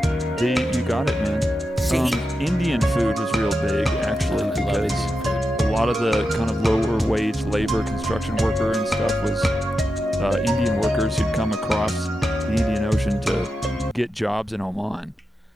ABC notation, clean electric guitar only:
X:1
M:4/4
L:1/16
Q:1/4=86
K:Db
V:1 name="Clean electric guitar"
[E,G,DEB]3 [DEB]3 [G,DEB]6 [G,DEB]2 [G,DEB]2 | [D,A,F]3 [A,F]3 [D,A,CF]6 [A,CF]2 [A,F]2 | [D,A,F]3 [A,CF]3 [D,A,CF]6 [A,CF]2 [D,A,CF]2 | [G,B,DF]3 [B,DF]3 [G,B,DF]6 [G,B,DF]2 [G,B,DF]2 |
[E,B,DG]3 [B,DG]3 [E,B,DG]2 [A,F]4 [D,A,F]2 [D,A,CF]2 |]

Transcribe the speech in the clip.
the you got it, man. See? Um, Indian food was real big actually God, I because love Indian food. a lot of the kind of lower wage labor, construction worker and stuff was uh, Indian workers who'd come across the Indian Ocean to get jobs in Oman